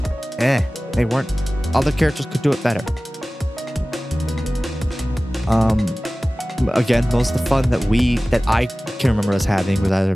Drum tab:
HH |x-xxx-x-x-x-x-xx|x-xxxxx-x-x-xxxx|x-xxx-x-x-x-x-xx|x-xxx-x-x-x-x-xx|
SD |----o-------o---|----o--o----o---|-r--o----r--o---|-r--o--or---o-r-|
BD |o-----o---o-----|------o---------|o-----o---o-----|------o---o--o--|

HH |x-xxx-x-x-x-x-xx|x-xxx-x-x-x-x-xx|x-xxx-x-x-x-x-xx|
SD |-r--o----r--o---|-r--o--or---o-r-|-r--o----r--o---|
BD |o-----o---o-----|------o---o--o--|o-----o---o-----|